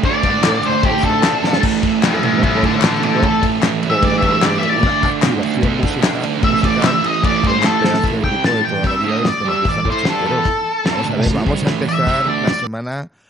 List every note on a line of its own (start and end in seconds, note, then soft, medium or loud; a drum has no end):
0.03 0.43 D3 loud
0.03 0.26 A3 medium
0.03 0.22 D4 medium
0.03 0.62 D5 loud
0.03 kick loud
0.03 ride medium
0.23 0.46 A3 medium
0.23 0.47 D4 medium
0.23 kick medium
0.23 ride medium
0.43 0.66 D3 medium
0.43 0.65 A3 medium
0.43 snare loud
0.43 clap loud
0.43 ride medium
0.48 0.62 D4 medium
0.63 0.85 A3 medium
0.63 0.86 D4 medium
0.63 0.84 C5 loud
0.63 ride medium
0.67 0.82 D3 medium
0.83 1.21 D3 medium
0.83 1.06 A3 medium
0.83 1.01 D4 loud
0.83 1.03 G4 medium
0.83 kick loud
0.83 ride loud
1.02 1.24 A3 medium
1.02 1.24 D4 medium
1.02 1.62 A4 loud
1.02 kick medium
1.02 ride medium
1.23 1.60 D3 medium
1.23 1.46 A3 medium
1.23 1.42 D4 loud
1.23 snare loud
1.23 clap loud
1.23 ride loud
1.43 1.63 A3 medium
1.43 1.62 D4 medium
1.43 snare medium
1.53 snare medium
1.61 2.02 A2 loud
1.61 1.85 E3 medium
1.61 kick loud
1.61 ride loud
1.61 crash loud
1.65 1.82 A3 loud
1.82 2.04 E3 medium
1.82 2.05 A3 medium
1.82 kick medium
1.82 ride medium
2.02 2.24 A2 medium
2.02 2.23 E3 medium
2.02 2.20 A3 medium
2.02 2.23 E4 medium
2.02 snare loud
2.02 clap loud
2.02 ride loud
2.07 2.24 C5 medium
2.21 2.42 E3 medium
2.21 2.44 A3 loud
2.21 2.42 E4 medium
2.21 ride medium
2.25 2.40 A2 medium
2.25 2.43 C5 medium
2.41 2.79 A2 medium
2.41 2.64 E3 loud
2.41 2.60 A3 loud
2.41 2.62 E4 medium
2.41 2.63 C5 medium
2.41 kick loud
2.41 ride loud
2.61 2.81 E3 medium
2.61 2.84 A3 medium
2.61 kick medium
2.61 ride medium
2.65 2.83 A4 medium
2.65 2.84 D5 medium
2.80 3.20 A2 loud
2.80 3.03 E3 medium
2.80 3.00 A3 loud
2.80 3.02 A4 medium
2.80 snare loud
2.80 clap loud
2.80 ride loud
2.85 3.04 D5 medium
3.00 3.25 A3 medium
3.00 ride medium
3.04 3.22 E3 medium
3.04 3.23 A4 medium
3.04 3.24 D5 medium
3.21 3.59 A2 medium
3.21 3.44 E3 medium
3.21 3.41 A3 loud
3.21 3.43 A4 medium
3.21 kick loud
3.21 ride loud
3.41 3.63 A3 medium
3.41 kick medium
3.41 ride medium
3.45 3.61 E3 medium
3.60 3.84 A2 medium
3.60 3.82 E3 medium
3.60 3.81 A3 medium
3.60 snare loud
3.60 clap medium
3.60 ride medium
3.82 4.00 A2 medium
3.82 4.02 E3 medium
3.82 4.04 A3 loud
3.82 ride medium
3.90 4.03 E5 loud
4.01 4.41 A2 medium
4.01 4.25 E3 loud
4.01 4.22 A3 medium
4.01 4.17 D5 loud
4.01 kick loud
4.01 ride loud
4.18 4.30 E5 medium
4.18 ride medium
4.22 4.43 E3 medium
4.22 4.45 A3 medium
4.22 kick medium
4.31 4.43 E5 loud
4.42 4.81 A2 medium
4.42 4.66 E3 loud
4.42 4.63 A3 loud
4.42 4.58 D5 loud
4.42 snare loud
4.42 clap loud
4.42 ride medium
4.58 4.69 E5 medium
4.63 4.84 E3 medium
4.63 4.85 A3 medium
4.63 ride medium
4.69 5.08 D5 loud
4.82 5.21 D3 medium
4.82 5.04 A3 medium
4.82 5.00 D4 loud
4.82 kick loud
4.82 crash medium
5.01 5.23 A3 medium
5.01 5.24 D4 medium
5.01 kick medium
5.01 ride medium
5.22 5.43 D3 medium
5.22 5.43 A3 medium
5.22 5.40 D4 medium
5.22 snare loud
5.22 clap loud
5.22 ride loud
5.41 5.61 D3 medium
5.41 5.63 A3 medium
5.41 5.64 D4 loud
5.41 ride medium
5.62 5.99 D3 loud
5.62 5.85 A3 loud
5.62 5.80 D4 loud
5.62 kick loud
5.62 ride loud
5.81 6.01 A3 medium
5.81 6.02 D4 medium
5.81 kick medium
5.81 ride medium
6.00 6.40 D3 loud
6.00 6.24 A3 medium
6.00 6.20 D4 loud
6.00 snare loud
6.00 clap loud
6.00 ride loud
6.21 6.42 A3 medium
6.21 6.41 D4 medium
6.21 ride medium
6.41 6.79 A2 medium
6.41 6.63 E3 medium
6.41 6.60 A3 loud
6.41 6.63 E5 loud
6.41 kick loud
6.41 ride loud
6.61 6.81 E3 medium
6.61 6.83 A3 medium
6.61 6.83 D5 medium
6.61 kick medium
6.61 ride medium
6.80 7.03 A2 medium
6.80 7.02 E3 medium
6.80 snare loud
6.80 clap medium
6.80 ride loud
6.84 6.99 A3 medium
6.84 7.03 E5 loud
7.00 7.22 E3 medium
7.00 7.24 A3 loud
7.00 ride medium
7.05 7.20 A2 medium
7.05 7.24 D#5 loud
7.21 7.60 A2 medium
7.21 7.44 E3 medium
7.21 7.41 A3 medium
7.21 kick loud
7.21 ride loud
7.25 7.43 D5 loud
7.42 7.62 E3 medium
7.42 7.64 A3 medium
7.42 kick medium
7.42 ride medium
7.47 7.65 C5 medium
7.61 8.01 A2 medium
7.61 7.84 E3 loud
7.61 7.80 A3 loud
7.61 snare medium
7.61 clap medium
7.65 7.84 A4 medium
7.81 8.02 E3 medium
7.81 8.01 A3 medium
7.81 8.04 A4 loud
7.81 snare medium
7.94 snare medium
8.03 8.23 A2 medium
8.03 8.23 E3 medium
8.03 8.23 A3 medium
8.03 kick loud
8.03 open hi-hat soft
8.23 8.43 C3 medium
8.23 8.43 G3 medium
8.23 8.44 C4 loud
8.23 8.43 G5 medium
8.23 kick medium
8.44 8.63 A2 medium
8.44 8.63 E3 medium
8.44 8.64 A3 loud
8.44 8.64 A5 medium
8.44 snare loud
8.44 open hi-hat soft
8.65 8.80 A2 medium
8.65 8.80 E3 medium
8.65 8.84 G5 medium
8.83 9.02 C3 loud
8.83 9.03 G3 loud
8.83 9.04 C4 loud
8.83 9.05 E5 medium
8.83 kick medium
8.83 open hi-hat medium
9.03 9.23 D3 medium
9.03 9.24 A3 medium
9.03 9.23 D4 loud
9.08 9.26 D#5 medium
9.24 9.45 D5 medium
9.24 muted distorted electric guitar stroke medium
9.24 snare loud
9.24 open hi-hat medium
9.45 9.64 G3 medium
9.45 9.64 D4 medium
9.45 9.65 G4 loud
9.49 9.66 E5 medium
9.64 9.81 A2 medium
9.64 9.81 E3 medium
9.64 kick medium
9.64 open hi-hat medium
9.69 9.86 D5 medium
9.85 10.04 A3 medium
9.85 10.05 E4 medium
9.85 10.05 A4 medium
9.85 kick medium
9.90 10.07 C5 medium
10.05 10.24 G3 medium
10.05 10.25 D4 medium
10.05 10.25 G4 medium
10.05 snare loud
10.05 open hi-hat medium
10.10 10.26 A4 medium
10.24 10.44 E3 medium
10.24 10.44 B3 medium
10.24 10.45 E4 loud
10.24 11.04 A4 medium
10.45 muted distorted electric guitar stroke medium
10.45 kick medium
10.45 open hi-hat medium
10.85 11.04 C3 medium
10.85 11.05 G3 medium
10.85 11.06 C4 medium
10.85 snare medium
10.85 open hi-hat medium
11.04 11.24 D3 medium
11.04 11.25 A3 medium
11.04 11.26 D4 medium
11.24 11.45 A2 medium
11.24 11.45 E3 medium
11.24 11.46 A3 medium
11.24 kick loud
11.24 open hi-hat soft
11.45 11.65 C3 medium
11.45 11.66 G3 loud
11.45 11.66 C4 loud
11.45 kick medium
11.66 11.86 A2 medium
11.66 11.86 E3 medium
11.66 11.86 A3 medium
11.66 snare loud
11.66 open hi-hat soft
11.87 12.03 A2 medium
11.87 12.03 E3 medium
11.87 12.27 E5 medium
12.07 12.26 C3 loud
12.07 12.26 G3 loud
12.07 12.27 C4 loud
12.07 kick medium
12.07 open hi-hat medium
12.26 12.46 D3 medium
12.26 12.46 A3 medium
12.26 12.47 D4 medium
12.26 12.48 D5 medium
12.47 12.67 D5 medium
12.47 muted distorted electric guitar stroke medium
12.47 snare loud
12.47 open hi-hat soft